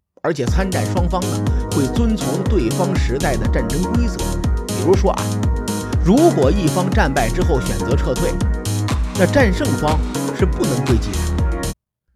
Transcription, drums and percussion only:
0.47 kick loud
0.47 closed hi-hat medium
0.61 closed hi-hat soft
0.72 open hi-hat loud
0.86 closed hi-hat medium
0.97 kick loud
0.97 closed hi-hat medium
1.10 closed hi-hat soft
1.22 open hi-hat loud
1.35 closed hi-hat medium
1.47 kick loud
1.47 closed hi-hat medium
1.60 closed hi-hat soft
1.72 open hi-hat loud
1.85 closed hi-hat medium
1.96 kick loud
1.96 closed hi-hat medium
2.10 closed hi-hat soft
2.21 open hi-hat loud
2.35 closed hi-hat medium
2.46 kick loud
2.46 closed hi-hat soft
2.59 closed hi-hat soft
2.71 open hi-hat loud
2.84 closed hi-hat medium
2.95 kick loud
2.95 closed hi-hat medium
3.09 closed hi-hat soft
3.20 open hi-hat loud
3.34 closed hi-hat medium
3.45 kick loud
3.45 closed hi-hat soft
3.59 closed hi-hat soft
3.70 open hi-hat loud
3.83 closed hi-hat soft
3.94 kick loud
3.94 closed hi-hat soft
4.08 closed hi-hat soft
4.19 open hi-hat loud
4.32 closed hi-hat soft
4.44 kick loud
4.44 closed hi-hat soft
4.57 closed hi-hat soft
4.69 open hi-hat loud
4.82 closed hi-hat soft
4.93 kick loud
4.93 closed hi-hat soft
5.07 closed hi-hat soft
5.18 open hi-hat loud
5.32 closed hi-hat soft
5.43 kick loud
5.43 closed hi-hat soft
5.56 closed hi-hat soft
5.68 open hi-hat loud
5.81 closed hi-hat soft
5.93 kick loud
5.93 closed hi-hat soft
6.06 closed hi-hat soft
6.17 open hi-hat loud
6.31 closed hi-hat soft
6.42 kick loud
6.42 closed hi-hat soft
6.56 closed hi-hat soft
6.67 open hi-hat loud
6.81 closed hi-hat soft
6.92 kick loud
6.92 closed hi-hat soft
7.05 closed hi-hat soft
7.17 open hi-hat loud
7.30 closed hi-hat soft
7.42 kick loud
7.42 closed hi-hat soft
7.55 closed hi-hat soft
7.66 open hi-hat loud
7.80 closed hi-hat soft
7.91 kick loud
7.91 closed hi-hat soft
8.04 closed hi-hat soft
8.16 open hi-hat loud
8.29 closed hi-hat soft
8.41 kick loud
8.41 closed hi-hat soft
8.54 closed hi-hat soft
8.65 open hi-hat loud
8.79 closed hi-hat soft
8.90 kick loud
8.90 clap loud
8.90 closed hi-hat soft
9.04 closed hi-hat soft
9.15 open hi-hat loud
9.29 closed hi-hat soft
9.40 kick loud
9.40 closed hi-hat soft
9.53 closed hi-hat soft
9.65 open hi-hat loud
9.78 closed hi-hat soft
9.89 kick loud
9.89 clap loud
9.89 closed hi-hat soft
10.03 closed hi-hat soft
10.15 open hi-hat loud
10.28 closed hi-hat soft
10.39 kick loud
10.39 closed hi-hat medium
10.53 closed hi-hat soft
10.64 open hi-hat loud
10.77 closed hi-hat medium
10.88 kick medium
10.88 clap loud
10.88 closed hi-hat medium
11.02 closed hi-hat soft
11.13 open hi-hat loud
11.27 closed hi-hat soft
11.38 kick loud
11.38 closed hi-hat soft
11.52 closed hi-hat soft
11.63 open hi-hat loud

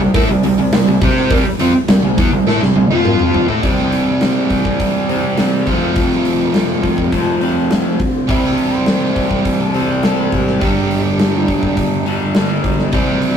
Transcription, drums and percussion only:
0.14 kick loud
0.14 open hi-hat medium
0.14 cowbell medium
0.43 open hi-hat medium
0.73 snare loud
0.73 open hi-hat medium
0.73 cowbell medium
1.01 kick loud
1.01 open hi-hat medium
1.16 snare soft
1.30 kick loud
1.30 open hi-hat medium
1.30 cowbell medium
1.59 open hi-hat medium
1.88 snare loud
1.88 open hi-hat medium
1.88 cowbell medium
2.18 kick loud
2.18 open hi-hat medium
2.47 snare medium
2.47 cowbell medium
2.62 snare medium
2.76 high tom medium
2.91 high tom medium
3.05 mid tom medium
3.05 cowbell medium
3.19 mid tom medium
3.34 floor tom medium
3.48 floor tom medium
3.63 kick medium
3.63 open hi-hat medium
3.78 snare soft
3.92 open hi-hat soft
4.21 snare medium
4.21 open hi-hat medium
4.50 kick medium
4.50 open hi-hat soft
4.65 kick medium
4.80 kick medium
4.80 open hi-hat medium
5.09 open hi-hat soft
5.38 snare loud
5.38 open hi-hat medium
5.67 kick medium
5.67 open hi-hat soft
5.96 kick medium
5.96 open hi-hat medium
6.11 snare soft
6.25 open hi-hat soft
6.54 snare medium
6.54 open hi-hat medium
6.83 kick medium
6.83 open hi-hat soft
6.98 kick medium
7.12 kick medium
7.12 open hi-hat medium
7.41 open hi-hat soft
7.71 snare loud
7.71 open hi-hat medium
7.99 kick medium
7.99 open hi-hat soft
8.29 kick loud
8.29 open hi-hat medium
8.58 open hi-hat soft
8.86 snare medium
8.86 open hi-hat medium
9.16 kick medium
9.16 open hi-hat soft
9.31 kick medium
9.45 kick medium
9.45 open hi-hat medium
9.74 open hi-hat soft
10.03 snare loud
10.03 open hi-hat medium
10.32 kick medium
10.32 open hi-hat soft
10.47 snare soft
10.61 kick loud
10.61 open hi-hat medium
10.91 open hi-hat soft
11.19 snare medium
11.19 open hi-hat medium
11.48 kick medium
11.48 open hi-hat soft
11.63 kick medium
11.77 kick medium
11.77 open hi-hat medium
12.06 open hi-hat soft
12.35 snare loud
12.35 open hi-hat medium
12.64 kick medium
12.64 open hi-hat soft
12.79 snare soft
12.93 kick loud
12.93 open hi-hat medium
13.22 open hi-hat soft

